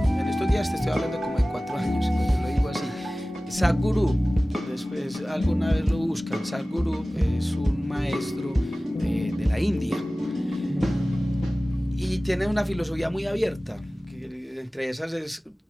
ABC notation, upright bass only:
X:1
M:4/4
L:1/16
Q:"Swing 16ths" 1/4=67
K:Bm
V:1 name="Upright bass" clef=bass
E,,3 B,,, z4 D,,2 D,,2 z4 | B,,,3 D,, z4 E,,2 z4 D,,2 | E,,3 B,,, z4 D,,2 D,,2 z4 | B,,,16 |]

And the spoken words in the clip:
en estos días te estoy hablando como de cuatro años, pues yo lo digo así. Sadhguru, después alguna vez lo buscan, Sadhguru es un maestro eh, de la India y tiene una filosofía muy abierta, que entre esas es,